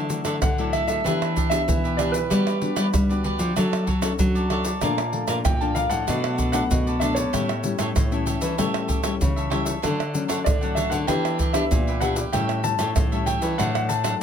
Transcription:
Already playing: D3 F#4 A4 D5 E5
0.09 F#3 A3 E4, pandeiro, shaker
0.25 D3 F#4 A4 D5 E5, pandeiro, tamborim, shaker
0.42 A2 D3 F#5, pandeiro, tamborim, shaker, surdo
0.58 F#3 A3 E4 A4 D5 E5, pandeiro, shaker
0.73 F#4 A4 D5 E5, pandeiro
0.87 D3 A4 D5 E5, pandeiro, shaker
1.04 E3 B3 D4 G4 B4 E5, pandeiro, tamborim, shaker, surdo
1.22 pandeiro, tamborim, shaker
1.36 D4 G4 B4 E5, pandeiro, shaker, surdo
1.50 B3 D4 G4 B4 E5, pandeiro, tamborim, shaker
1.68 B2 E3, pandeiro, shaker, surdo
1.84 G4 B4 E5, pandeiro, shaker
1.97 B3 D4 G4 B4 D5 E5, pandeiro, tamborim, shaker
2.12 G4 B4 E5, pandeiro, shaker
2.30 G3 B3 D4 F#4 G4 B4 D5, pandeiro, tamborim, shaker, surdo
2.47 pandeiro, tamborim, shaker
2.62 B3 D4 F#4, pandeiro
2.76 G3 F#4 G4 B4 D5, pandeiro, tamborim, shaker
2.93 D3 G3, pandeiro, tamborim, shaker, surdo
3.09 B3 D4 F#4 G4 B4 D5, pandeiro, shaker
3.24 F#4 G4 B4 D5, pandeiro
3.39 F3 G4 B4 D5, pandeiro, shaker
3.56 F#3 C#4 D4 F#4 A4 C#5 D5, pandeiro, tamborim, shaker, surdo
3.73 pandeiro, tamborim, shaker
3.87 F#4 A4 C#5 D5, pandeiro, surdo
4.02 C#4 D4 F#4 A4 C#5 D5, pandeiro, tamborim, shaker
4.19 F#3, pandeiro, shaker, surdo
4.35 A4 C#5 D5, pandeiro, shaker
4.50 C#4 D4 F#4 A4 C#5 D5, pandeiro, tamborim
4.65 A4 C#5 D5, pandeiro, shaker
4.81 A#2 F3 A3 D4 A#4 D5 F5 A5, pandeiro, tamborim, shaker, surdo
4.98 pandeiro, tamborim, shaker
5.12 F3 A3 D4, pandeiro
5.27 A#2 A#4 D5 F5 A5, pandeiro, tamborim, shaker
5.45 A#2 G5, pandeiro, tamborim, shaker, surdo
5.61 F3 A3 D4 D5 F5 A5, pandeiro, shaker
5.75 A#4 D5 F5 A5, pandeiro, shaker
5.90 A2 D5 F5 F#5 A5, pandeiro, shaker
6.07 B2 F#3 A3 D4 A4 B4 D5, pandeiro, tamborim, shaker, surdo
6.24 pandeiro, tamborim, shaker
6.38 D4 A4 B4 D5, pandeiro, shaker, surdo
6.52 F#3 A3 D4 A4 B4 D5 F#5, pandeiro, tamborim, shaker
6.70 F#2 B2, pandeiro, shaker, surdo
6.87 A4 B4 D5, pandeiro, shaker
7.00 F#3 A3 D4 A4 B4 D5 E5, pandeiro, tamborim, shaker
7.15 A4 B4 C#5 D5, pandeiro, shaker
7.33 A2 G3 C#4 E4 G4 A4 C#5 E5, pandeiro, tamborim, shaker, surdo
7.49 pandeiro, tamborim, shaker
7.63 G3 C#4 E4, pandeiro, shaker
7.79 A2 G4 A4 C#5 E5, pandeiro, tamborim, shaker
7.95 A2 E3, pandeiro, tamborim, shaker, surdo
8.11 G3 C#4 E4 A4 C#5 E5, pandeiro, shaker
8.26 G4 A4 C#5 E5, pandeiro, shaker
8.41 E3 A4 C#5 E5, pandeiro, shaker
8.58 A2 G3 A3 C#4 E4 G4 A4 C#5 E5, pandeiro, tamborim, shaker, surdo
8.74 pandeiro, tamborim, shaker
8.88 G4 A4 C#5 E5, pandeiro, shaker, surdo
9.03 G3 C#4 E4 G4 A4 C#5 E5, pandeiro, tamborim, shaker
9.21 C#3 E3, pandeiro, shaker, surdo
9.36 A4 C#5 E5, pandeiro, shaker
9.50 G3 C#4 E4 G4 A4 C#5 E5, pandeiro, tamborim
9.65 A4 C#5 E5, pandeiro, shaker
9.82 D3 F#3 A3 C#4 D4 A4 C#5 F#5, pandeiro, tamborim, shaker, surdo
10.00 pandeiro, tamborim, shaker
10.13 F#3 A3 C#4, pandeiro, shaker
10.28 D3 D4 A4 C#5 F#5, pandeiro, tamborim, shaker
10.44 A2 D3 D5, pandeiro, tamborim, shaker, surdo
10.61 F#3 A3 C#4 A4 C#5 F#5, pandeiro, shaker
10.75 D4 A4 C#5 E5 F#5, pandeiro, shaker
10.90 D3 A4 C#5 F#5, pandeiro, shaker
11.07 E3 B3 D4 G4 B4 E5 G5, pandeiro, tamborim, shaker, surdo
11.25 pandeiro, tamborim, shaker
11.39 D4 G4 B4 E5, pandeiro, shaker, surdo
11.53 B3 D4 G4 B4 E5, pandeiro, tamborim, shaker
11.71 A#2, pandeiro, shaker, surdo
11.87 G4 B4 E5, pandeiro, shaker
12.01 B3 D4 G4 B4 E5 F#5, pandeiro, tamborim, shaker
12.16 G4 B4 E5, pandeiro, shaker
12.33 A2 G3 C#4 E4 G4 A4 C#5 E5 G5, pandeiro, tamborim, shaker, surdo
12.49 pandeiro, tamborim, shaker
12.64 G3 C#4 E4 A5, pandeiro, shaker
12.79 A2 G4 A4 C#5 E5, pandeiro, tamborim, shaker
12.96 A2 E3, pandeiro, tamborim, shaker, surdo
13.12 G3 C#4 E4 A4 C#5 E5, pandeiro, shaker
13.26 G4 A4 C#5 E5 G5, pandeiro, shaker
13.41 E3 A4 C#5 E5, pandeiro, shaker
13.58 A2 F#3 A3 D4 A4 D5 F#5, pandeiro, tamborim, shaker, surdo
13.75 F#5, pandeiro, tamborim, shaker
13.89 D4 A4 D5 F#5 A5, pandeiro, shaker
14.03 F#3 A3 D4 A4 D5 F#5, pandeiro, tamborim, shaker

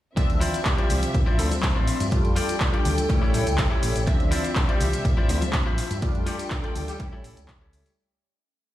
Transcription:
0.16 F3 C4 D4 E5, muted fingered electric bass stroke, kick, closed hi-hat, tambourine, shaker
0.30 D2, closed hi-hat, tambourine
0.40 E4 F4 C5 D5, open hi-hat, low conga, shaker
0.54 closed hi-hat, tambourine, shaker
0.65 G3 G4, kick, clap, closed hi-hat, tambourine, shaker
0.77 E4 F4 C5 D5, closed hi-hat, tambourine
0.90 C2, open hi-hat, low conga, shaker
1.03 closed hi-hat, tambourine, shaker
1.14 A1, muted clean electric guitar stroke, kick, closed hi-hat, tambourine, shaker
1.26 E4 F4 C5 D5, tambourine
1.39 D2 A3 A4, open hi-hat, shaker
1.51 A3 A4, closed hi-hat, tambourine, high conga, shaker
1.63 kick, clap, closed hi-hat, tambourine, shaker
1.75 A1 E4 F4 C5 D5, tambourine
1.88 open hi-hat, shaker
2.00 G2, closed hi-hat, tambourine, shaker
2.11 G3 A3 D4 F4 A4 G5, muted fingered electric bass stroke, kick, closed hi-hat, tambourine, shaker
2.25 F2, closed hi-hat, tambourine
2.36 F4 G4 A4 D5, open hi-hat, shaker
2.49 closed hi-hat, tambourine, shaker
2.60 kick, clap, closed hi-hat, shaker
2.73 F4 G4 A4 D5, closed hi-hat, tambourine
2.85 D2, open hi-hat, low conga, shaker
2.98 closed hi-hat, tambourine, shaker
3.09 G3 A3 C#4 E4, muted clean electric guitar stroke, kick, closed hi-hat, tambourine, high conga, shaker
3.22 A1 E4 G4 A4 C#5, tambourine, high conga
3.34 A1, open hi-hat, shaker
3.47 C#2, closed hi-hat, tambourine, shaker
3.58 G1, kick, clap, closed hi-hat, shaker
3.71 E4 G4 A4 C#5, tambourine
3.83 A1, open hi-hat, shaker
3.96 A1, closed hi-hat, tambourine, shaker
4.07 F3 C4 D4 E5, muted fingered electric bass stroke, kick, closed hi-hat, tambourine, shaker
4.20 D2, closed hi-hat, tambourine
4.31 E4 F4 C5 D5, open hi-hat, low conga, shaker
4.44 closed hi-hat, tambourine, shaker
4.56 G3 G4, kick, clap, closed hi-hat, tambourine, shaker
4.68 E4 F4 C5 D5, closed hi-hat, tambourine
4.81 C2, open hi-hat, low conga, shaker
4.93 closed hi-hat, tambourine, shaker
5.04 A1, muted clean electric guitar stroke, kick, closed hi-hat, tambourine, shaker
5.17 E4 F4 C5 D5, tambourine
5.29 D2, open hi-hat, shaker
5.41 closed hi-hat, tambourine, high conga, shaker
5.53 kick, clap, closed hi-hat, tambourine, shaker
5.66 A1 E4 F4 C5 E5, tambourine
5.78 open hi-hat, shaker
5.91 G2, closed hi-hat, tambourine, shaker
6.02 G3 A3 D4 F4 A4 G5, muted fingered electric bass stroke, kick, closed hi-hat, tambourine, shaker
6.15 F2, closed hi-hat, tambourine
6.26 G3 F4 G4 A4 D5, open hi-hat, shaker
6.39 closed hi-hat, tambourine, shaker
6.50 kick, clap, closed hi-hat, tambourine, shaker
6.63 F4 G4 A4 D5, closed hi-hat, tambourine
6.76 D2, open hi-hat, low conga, shaker
6.88 G3 G4, closed hi-hat, tambourine, shaker
6.99 G3 A3 C#4 E4 G4, muted clean electric guitar stroke, kick, closed hi-hat, tambourine, high conga, shaker
7.12 A1 E4 G4 A4 C#5, tambourine, high conga
7.24 A1, open hi-hat, shaker
7.37 C#2, closed hi-hat, tambourine, shaker
7.48 C#2, kick, clap, closed hi-hat, shaker
7.61 E4 G4 A4 C#5, tambourine
7.73 open hi-hat, shaker
7.86 open hi-hat, tambourine, shaker

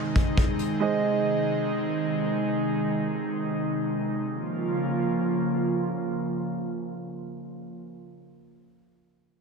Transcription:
Already playing: C3 D#3 G#3 D#4 G#4 C5 D#5
0.16 kick, closed hi-hat
0.37 kick, closed hi-hat
0.59 closed hi-hat
0.80 G#3 G#4 C5 D#5
4.29 C#3 F3 A#3 F4

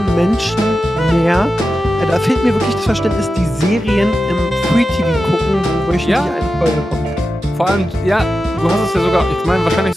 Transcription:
Already playing: G4
0.07 A1 A3 C4 E4 A4, kick, closed hi-hat, tambourine
0.32 A3 C4 E4 A4, kick, closed hi-hat, tambourine
0.45 A1 A4
0.57 A3 C4 E4 A4 C5 E5, snare, clap, closed hi-hat, tambourine
0.61 A4
0.83 C2 A3 C4 E4 A4, kick, closed hi-hat, tambourine
0.96 E4 A4 B4 C5 E5, closed hi-hat
1.08 A3 C4 E4 A4, kick, closed hi-hat, tambourine
1.33 A1 A3 C4 E4 B4, kick, closed hi-hat, tambourine
1.58 F1 A3 C4 E4 G4 A4 C5 E5, snare, clap, closed hi-hat, tambourine
1.72 snare
1.84 G1 G3 B3 D4 G4, kick, open hi-hat, tambourine
1.97 snare
2.10 A4, closed hi-hat, tambourine
2.34 G3 B3 D4 G4, kick, closed hi-hat, tambourine
2.48 G1, closed hi-hat
2.60 G3 B3 D4 F4 G4 B4 D5, snare, clap, closed hi-hat, tambourine
2.85 G1 G3 B3 D4 E4, kick, closed hi-hat, tambourine
2.99 D4 G4 B4 D5
3.09 G3 B3 D4 G4, kick, closed hi-hat, tambourine
3.35 B1 G3 B3 D4 A4, kick, closed hi-hat, tambourine
3.61 A1 G3 B3 D4 G4 A4 B4 D5, snare, clap, closed hi-hat, tambourine
3.75 snare
3.86 B1 G3 B3 D4 G4 B4, kick, closed hi-hat, tambourine
4.00 C5, snare
4.12 C2 G3 C4 E4 G4, kick, closed hi-hat, tambourine
4.37 G3 C4 E4 G4, kick, closed hi-hat, tambourine
4.50 C2 C5
4.62 G3 C4 E4 G4 C5 E5, snare, clap, closed hi-hat, tambourine
4.88 E2 G3 C4 E4 G4, kick, closed hi-hat, tambourine
5.02 E4 G4 A4 C5 E5
5.14 G3 C4 E4 A4, kick, closed hi-hat, tambourine
5.39 D2 G3 C4 E4 G4, kick, closed hi-hat, tambourine
5.54 G4
5.64 C2 G3 C4 E4 G4 C5 E5, snare, clap, closed hi-hat, tambourine
5.90 D2 A3 D4 F4 G#4, kick, closed hi-hat, tambourine
5.97 A4
6.16 closed hi-hat, tambourine
6.40 A3 D4 F4 A4, kick, closed hi-hat, tambourine
6.54 D2
6.66 A3 D4 F4 A4 D5 F5, snare, clap, closed hi-hat, tambourine
6.91 D2 A3 D4 F4 A4, kick, closed hi-hat, tambourine
7.05 F4 A4 D5 F5, closed hi-hat
7.17 A1 A3 D4 F4 C5, kick, closed hi-hat, tambourine
7.42 D3 A3 D4 F4 A4, kick, closed hi-hat, tambourine
7.67 F1 A3 D4 F4 A4 D5 F5, snare, clap, closed hi-hat, tambourine
7.94 G1 A3 D4 F4 A4, kick, closed hi-hat, tambourine
8.07 snare
8.19 A1 A3 C4 E4 A4, kick, closed hi-hat
8.44 A3 C4 E4 A4, kick, closed hi-hat, tambourine
8.56 A1 G4, closed hi-hat
8.69 A3 C4 E4 A4 C5 E5, snare, clap, closed hi-hat, tambourine
8.94 C2 A3 C4 E4 A4, kick, closed hi-hat, tambourine
9.07 E4 A4 C5 E5
9.20 A3 C4 E4 G4 A4, kick, closed hi-hat, tambourine
9.45 A1 A3 C4 E4 A4, kick, closed hi-hat, tambourine
9.70 F1 A3 C4 E4 A4 C5 E5, snare, clap, closed hi-hat, tambourine
9.84 snare

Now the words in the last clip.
Menschen mehr, Äh, da fehlt mir wirklich das Verständnis, die Serien im Free TV gucken, wo wöchentlich Ja. eine Folge kommt. Vor allem, ja, du hast es ja sogar, ich meine, wahrscheinlich